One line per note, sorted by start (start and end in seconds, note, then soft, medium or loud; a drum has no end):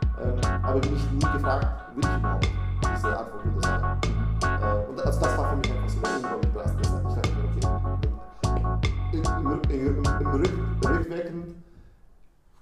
0.02 kick loud
0.25 0.41 F#1 loud
0.42 0.77 F#1 medium
0.42 0.54 F#3 medium
0.42 0.55 A3 medium
0.42 0.55 C#4 medium
0.42 0.55 F#4 medium
0.42 kick medium
0.42 closed hi-hat medium
0.64 0.73 F#3 soft
0.64 0.72 A3 soft
0.64 0.72 C#4 soft
0.64 0.72 F#4 soft
0.83 1.18 A1 medium
0.83 kick loud
0.83 cross-stick loud
1.21 1.57 F#1 medium
1.21 1.34 F#3 medium
1.21 1.34 A3 medium
1.21 1.35 C#4 medium
1.21 1.35 F#4 loud
1.21 kick medium
1.21 closed hi-hat medium
1.44 1.53 F#3 soft
1.44 1.53 A3 medium
1.44 1.52 C#4 medium
1.44 1.52 F#4 medium
1.62 kick loud
2.02 2.37 A1 medium
2.02 2.14 F#3 medium
2.02 2.15 A3 medium
2.02 2.15 C#4 loud
2.02 2.15 F#4 medium
2.02 kick medium
2.02 closed hi-hat medium
2.24 2.33 F#3 soft
2.24 2.33 A3 medium
2.24 2.32 C#4 soft
2.24 2.32 F#4 medium
2.42 3.12 F#1 medium
2.42 kick loud
2.42 cross-stick loud
2.83 2.94 F#3 medium
2.83 2.95 A3 medium
2.83 2.95 C#4 medium
2.83 2.96 F#4 loud
2.83 kick medium
2.83 closed hi-hat medium
3.04 3.13 F#3 medium
3.04 3.13 A3 medium
3.04 3.12 C#4 medium
3.04 3.12 F#4 medium
3.45 3.61 F#1 medium
3.62 3.98 F#1 medium
3.62 3.74 F#3 medium
3.62 3.75 A3 medium
3.62 3.75 C#4 medium
3.62 3.75 F#4 medium
3.62 closed hi-hat medium
3.83 3.93 F#3 medium
3.83 3.92 A3 soft
3.83 3.92 C#4 soft
3.83 3.92 F#4 medium
4.03 4.38 A1 medium
4.03 cross-stick loud
4.41 4.78 F#1 medium
4.41 4.54 F#3 medium
4.41 4.54 A3 loud
4.41 4.55 C#4 medium
4.41 4.55 F#4 medium
4.41 closed hi-hat medium
4.62 4.72 F#3 soft
4.62 4.72 A3 medium
4.62 4.72 C#4 medium
4.62 4.71 F#4 medium
5.05 5.21 A1 medium
5.22 5.58 F#1 medium
5.22 5.34 F#3 medium
5.22 5.35 A3 medium
5.22 5.35 C#4 medium
5.22 5.35 F#4 medium
5.22 closed hi-hat medium
5.44 5.53 F#3 soft
5.44 5.53 A3 medium
5.44 5.53 C#4 medium
5.44 5.52 F#4 medium
5.64 5.98 G#1 medium
5.64 cross-stick loud
6.03 6.15 F#3 medium
6.03 6.15 A3 medium
6.03 6.15 C#4 medium
6.03 6.16 F#4 medium
6.03 open hi-hat medium
6.24 6.33 F#3 medium
6.24 6.33 A3 medium
6.24 6.33 C#4 medium
6.24 6.32 F#4 medium
6.43 kick loud
6.65 6.81 F#1 medium
6.83 7.18 F#1 medium
6.83 6.95 F#3 medium
6.83 6.95 A3 medium
6.83 6.95 C#4 medium
6.83 6.96 F#4 medium
6.83 kick medium
6.83 closed hi-hat medium
7.05 7.14 F#3 soft
7.05 7.13 A3 soft
7.05 7.13 C#4 soft
7.05 7.13 F#4 medium
7.24 7.59 A1 medium
7.24 kick loud
7.24 cross-stick loud
7.62 7.98 F#1 medium
7.62 7.75 F#3 medium
7.62 7.75 A3 medium
7.62 7.76 C#4 medium
7.62 7.76 F#4 medium
7.62 kick medium
7.62 closed hi-hat medium
7.84 7.94 F#3 medium
7.84 7.93 A3 medium
7.84 7.93 C#4 medium
7.84 7.93 F#4 medium
8.03 kick medium
8.43 8.79 A1 medium
8.43 8.55 F#3 medium
8.43 8.56 A3 medium
8.43 8.56 C#4 medium
8.43 8.56 F#4 medium
8.43 kick medium
8.43 closed hi-hat medium
8.64 8.74 F#3 soft
8.64 8.73 A3 soft
8.64 8.73 C#4 medium
8.64 8.73 F#4 medium
8.83 9.53 F#1 medium
8.83 kick loud
8.83 cross-stick medium
9.24 9.36 F#3 medium
9.24 9.36 A3 medium
9.24 9.36 C#4 medium
9.24 9.37 F#4 medium
9.24 kick medium
9.24 closed hi-hat medium
9.45 9.54 F#3 soft
9.45 9.54 A3 soft
9.45 9.54 C#4 medium
9.45 9.53 F#4 medium
9.64 kick loud
9.87 10.02 F#1 medium
10.04 10.39 F#1 medium
10.04 10.16 F#3 medium
10.04 10.16 A3 medium
10.04 10.16 C#4 medium
10.04 10.17 F#4 medium
10.04 kick medium
10.04 closed hi-hat medium
10.25 10.34 F#3 soft
10.25 10.34 A3 soft
10.25 10.34 C#4 soft
10.25 10.33 F#4 medium
10.45 10.79 A1 medium
10.45 kick loud
10.45 cross-stick loud
10.83 11.04 F#1 medium
10.83 10.96 F#3 medium
10.83 10.96 A3 medium
10.83 10.96 C#4 medium
10.83 10.97 F#4 medium
10.83 kick medium
10.83 closed hi-hat medium